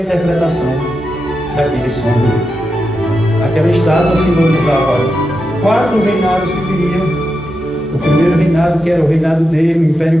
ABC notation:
X:1
M:4/4
L:1/16
Q:1/4=122
K:D
V:1 name="Violin section"
f2 e f a2 c'2 b2 a2 f2 e2 | a2 f2 g2 a2 e6 z2 | e'2 d'2 d'2 c'2 d'2 b2 a2 c'2 | c'4 d'8- d'2 z2 |
d'2 z12 z2 |]
V:2 name="Violin section"
f2 e f a2 c'2 b2 a2 f2 e2 | a2 f2 g2 a2 e6 z2 | e'2 d'2 d'2 c'2 d'2 b2 a2 c'2 | c'4 d'8- d'2 z2 |
d2 z12 z2 |]
V:3 name="Cello section"
F12 A4 | F8 E4 A4 | F8 G4 E4 | F12- F2 z2 |
D,,2 z12 z2 |]
V:4 name="Viola section"
[FA] [DF] [FA] [DF] [FA] [DF] [FA] [DF] [FA] [DF] [FA] [DF] [FA] [DF] [FA] [DF] | [EG] [CA] [EG] [CA] [EG] [CA] [EG] [CA] [EG] [CA] [EG] [CA] [EG] [CA] [EG] [CA] | [DF] [B,D] [DF] [B,D] [DF] [B,D] [DF] [B,D] [DE] [B,D] [DE] [B,D] [EG] [CA] [EG] [CA] | [A,F] [DA] [A,F] [DA] [A,F] [DA] [A,F] [DA] [A,F] [DA] [A,F] [DA] [A,F] [DA] [A,F] [DA] |
[DF]2 z12 z2 |]
V:5 name="Double bass section" clef=bass
D,,4 D,,4 D,,4 D,,4 | A,,,4 A,,,4 A,,,4 A,,,4 | B,,,4 B,,,4 G,,,4 A,,,4 | D,,4 D,,4 D,,4 D,,4 |
D,,2 z12 z2 |]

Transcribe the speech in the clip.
interpretação daquele sonho do rei. Aquela estátua simbolizava quatro reinados que viriam. O primeiro reinado, que era o reinado dele, o Império